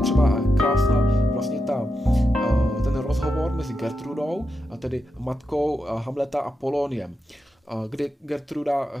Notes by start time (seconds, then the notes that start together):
Already playing: C4 D#4 F4 G4 C5 D5 D#5
0.00 G3 A#3 C4
0.15 C2
0.30 muted fingered electric bass stroke
0.45 G1
0.60 G4 D#5
0.74 G1
0.88 G#1 G3 A#3 C4
2.05 A#1 G3 A#3 C4
2.35 D#4 C5
2.50 C2
2.79 G1
3.08 B1
3.22 C2 C4 A4
3.74 G#4
3.82 C4 A4
4.12 E3 A3 D4
4.40 D2
4.84 E2
4.99 muted fingered electric bass stroke
5.14 B1
5.43 B1
5.58 C2 E3 A3 D4
5.87 E3 A3 D4
6.75 D2
7.18 E2
7.32 C2 E3 B3 D4
7.47 E2
7.77 B1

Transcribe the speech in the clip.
třeba krásná vlastně ta, uh, ten rozhovor mezi Gertrudou, a tedy matkou uh, Hamleta a Poloniem, uh, kdy Gertruda